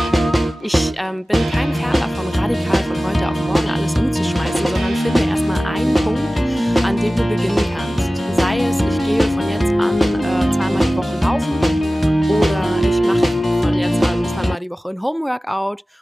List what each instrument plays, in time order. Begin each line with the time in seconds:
Already playing: clean electric guitar D#3 A#3 D#4, soft synth lead D#6
0.13 fingered electric bass D#2, steel-string acoustic guitar A#3 D#4 F4, kick, snare
0.33 fingered electric bass D#2, steel-string acoustic guitar A#3 D#4 F4, kick, snare
0.73 fingered electric bass D#2, steel-string acoustic guitar D#3 A#3 D#4 F4, kick, snare
1.32 fingered electric bass D#2, steel-string acoustic guitar D#3 A#3 D#4 F4, kick, snare, crash
1.53 fingered electric bass D#2, steel-string acoustic guitar D#3 A#3 D#4 F4, clean electric guitar D#3 D#4, kick, closed hi-hat
1.73 steel-string acoustic guitar D#3 A#3 D#4 F4, clean electric guitar F3, open hi-hat
1.84 fingered electric bass D2
1.93 clean electric guitar A#3, kick, snare, closed hi-hat
2.02 steel-string acoustic guitar A#3 D#4 F4
2.13 fingered electric bass D#2, clean electric guitar F3, open hi-hat
2.33 fingered electric bass A#1, steel-string acoustic guitar D#3 A#3 D#4 F4, clean electric guitar A#3, kick, closed hi-hat
2.54 fingered electric bass F2, clean electric guitar D#4, open hi-hat
2.64 steel-string acoustic guitar D#3 A#3 D#4 F4
2.73 fingered electric bass D2, clean electric guitar A#3, kick, snare, closed hi-hat
2.85 steel-string acoustic guitar D#3 A#3 D#4 F4
2.94 fingered electric bass D2, clean electric guitar F3, open hi-hat
3.14 fingered electric bass D#2, clean electric guitar D#3 D#4, steel-string acoustic guitar D#3 A#3 D#4 F4, kick, closed hi-hat
3.35 steel-string acoustic guitar D#3 A#3 D#4 F4, clean electric guitar F3, open hi-hat
3.46 fingered electric bass D2
3.55 clean electric guitar G#3, kick, snare, closed hi-hat
3.65 clean electric guitar A#3, steel-string acoustic guitar A#3 D#4 F4
3.75 fingered electric bass D#2, clean electric guitar F3, open hi-hat
3.95 fingered electric bass A#1, steel-string acoustic guitar D#3 A#3 D#4 F4, clean electric guitar A#3, kick, closed hi-hat
4.15 fingered electric bass F2, clean electric guitar D#4, open hi-hat
4.25 steel-string acoustic guitar D#3 A#3 D#4 F4
4.35 fingered electric bass D2, clean electric guitar A#3, kick, snare
4.45 steel-string acoustic guitar D#3 A#3 D#4 F4, snare
4.55 fingered electric bass D2, clean electric guitar F3, snare
4.65 snare
4.75 fingered electric bass D#2, steel-string acoustic guitar D#3 A#3 D#4 G4, clean electric guitar D#3 D#4, soft synth lead A#3, kick, crash
4.96 clean electric guitar A#3, open hi-hat
5.05 fingered electric bass D#2, steel-string acoustic guitar A#3 D#4 G4
5.15 fingered electric bass F2, clean electric guitar G3, soft synth lead D#4, kick, snare, closed hi-hat
5.35 fingered electric bass D#2, steel-string acoustic guitar D#3 A#3 D#4 G4, clean electric guitar D#4, open hi-hat
5.55 steel-string acoustic guitar D#3 A#3 D#4 G4, clean electric guitar A#3, soft synth lead D#4, kick, closed hi-hat
5.75 fingered electric bass D#2, clean electric guitar D#4, open hi-hat
5.86 steel-string acoustic guitar D#3 A#3 D#4 G4
5.95 clean electric guitar G3, kick, snare, closed hi-hat
6.15 fingered electric bass G#1, steel-string acoustic guitar D#3 A#3 D#4 G4, clean electric guitar A#3, open hi-hat
6.20 soft synth lead D4
6.36 fingered electric bass A#1, clean electric guitar A#2 D4, steel-string acoustic guitar F3 A#3 D4 F4, kick, closed hi-hat
6.40 soft synth lead C4
6.57 clean electric guitar A#3, soft synth lead A#3, open hi-hat
6.66 fingered electric bass A#1, steel-string acoustic guitar A#3 D4 F4
6.76 fingered electric bass C2, clean electric guitar F3, kick, snare, closed hi-hat
6.96 fingered electric bass A#1, steel-string acoustic guitar F3 A#3 D4 F4, clean electric guitar D4, open hi-hat
7.17 fingered electric bass A#2, steel-string acoustic guitar A#2 F3 A#3 D4 F4, clean electric guitar A#3, kick, closed hi-hat
7.37 fingered electric bass A#1, clean electric guitar C4, open hi-hat
7.47 steel-string acoustic guitar A#2 F3 A#3 D4 F4, clean electric guitar D4
7.57 fingered electric bass F2, clean electric guitar F3, kick, snare, closed hi-hat
7.77 fingered electric bass D2, steel-string acoustic guitar F3 A#3 D4 F4, clean electric guitar A#3, open hi-hat
7.98 fingered electric bass F#1, clean electric guitar F#2 C#4, steel-string acoustic guitar F#3 A#3 C#4 F4, kick, closed hi-hat
8.18 clean electric guitar A#3, open hi-hat
8.28 fingered electric bass F#1, steel-string acoustic guitar A#3 C#4 F4
8.38 fingered electric bass G#1, clean electric guitar F3, soft synth lead C#4, kick, snare, closed hi-hat
8.59 fingered electric bass F#1, steel-string acoustic guitar F#3 A#3 C#4 F4, clean electric guitar C#4, open hi-hat
8.79 fingered electric bass F#2, steel-string acoustic guitar F#3 A#3 C#4 F4, clean electric guitar A#3, soft synth lead D#4, kick, closed hi-hat
8.99 fingered electric bass F#1, soft synth lead C#4, clean electric guitar C#4, open hi-hat
9.09 steel-string acoustic guitar F#3 A#3 C#4 F4
9.20 fingered electric bass F#1, clean electric guitar F3, kick, snare, closed hi-hat
9.39 fingered electric bass F#1, steel-string acoustic guitar F#3 A#3 C#4 F4, clean electric guitar A#3, soft synth lead D#4, open hi-hat
9.59 fingered electric bass G#1, steel-string acoustic guitar F3 G#3 C4 F4, clean electric guitar G#3 C5, soft synth lead F4, kick, closed hi-hat
9.81 clean electric guitar F4, open hi-hat
9.89 fingered electric bass G#1, steel-string acoustic guitar F3 G#3 C4 F4
10.00 fingered electric bass A#1, clean electric guitar D#4, soft synth lead D#4, kick, snare, closed hi-hat
10.20 fingered electric bass G#1, steel-string acoustic guitar F3 G#3 C4 F4, soft synth lead C4, clean electric guitar C5, open hi-hat
10.40 steel-string acoustic guitar G#2 D#3 F3 G#3 C4 F4, fingered electric bass G#2, clean electric guitar D#4, kick, closed hi-hat
10.51 clean electric guitar F4
10.61 fingered electric bass G#1, soft synth lead C4, clean electric guitar C5, open hi-hat
10.71 steel-string acoustic guitar G#2 D#3 F3 G#3 C4 F4
10.80 fingered electric bass G#1, clean electric guitar D#4, kick, snare, closed hi-hat
11.00 fingered electric bass D2, steel-string acoustic guitar F3 G#3 C4 F4, clean electric guitar F4, open hi-hat
11.20 fingered electric bass D#2, steel-string acoustic guitar D#3 A#3 D#4 G4, clean electric guitar D#3 D#4, soft synth lead A#3, kick, closed hi-hat
11.42 clean electric guitar A#3, soft synth lead D4, open hi-hat
11.51 fingered electric bass D#2, steel-string acoustic guitar A#3 D#4 G4
11.61 fingered electric bass F2, clean electric guitar G3, soft synth lead D#4, kick, snare, closed hi-hat
11.81 fingered electric bass D#2, steel-string acoustic guitar D#3 A#3 D#4 G4, clean electric guitar D#4, open hi-hat
12.01 steel-string acoustic guitar D#3 A#3 D#4 G4, fingered electric bass D#3, clean electric guitar A#3, soft synth lead D#4, kick, closed hi-hat
12.21 fingered electric bass D#2, clean electric guitar D#4, open hi-hat
12.31 steel-string acoustic guitar D#3 A#3 D#4 G4
12.42 fingered electric bass D#2, clean electric guitar G3, soft synth lead G4, kick, snare, closed hi-hat
12.61 fingered electric bass G#1, steel-string acoustic guitar D#3 A#3 D#4 G4, clean electric guitar A#3, soft synth lead F4, open hi-hat
12.82 fingered electric bass A#1, clean electric guitar A#2 D4, steel-string acoustic guitar F3 A#3 D4 F4, kick, closed hi-hat
13.03 clean electric guitar A#3, open hi-hat
13.12 fingered electric bass A#1, steel-string acoustic guitar A#3 D4 F4
13.23 fingered electric bass C2, clean electric guitar F3, kick, snare, closed hi-hat
13.43 fingered electric bass A#1, steel-string acoustic guitar F3 A#3 D4 F4, clean electric guitar D4, open hi-hat
13.62 steel-string acoustic guitar A#2 F3 A#3 D4 F4, fingered electric bass A#2, clean electric guitar G#3, soft synth lead D4, kick, closed hi-hat
13.73 clean electric guitar A#3
13.82 fingered electric bass A#1, clean electric guitar D4, open hi-hat
13.92 steel-string acoustic guitar A#2 F3 A#3 D4 F4
14.02 fingered electric bass A#1, clean electric guitar F3, soft synth lead F4, kick, snare, closed hi-hat
14.22 fingered electric bass D#1, steel-string acoustic guitar F3 A#3 D4 F4, clean electric guitar A#3, open hi-hat
14.42 fingered electric bass F#1, clean electric guitar F#2 C#4, steel-string acoustic guitar F#3 A#3 C#4 F4, kick, closed hi-hat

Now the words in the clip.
ich ähm, bin kein Fan davon, radikal von heute auf morgen alles umzuschmeißen, sondern finde erstmal einen Punkt, an dem du beginnen kannst. Sei es, ich gehe von jetzt an äh, zweimal die Woche laufen oder ich mache von jetzt an zweimal die Woche ein Homeworkout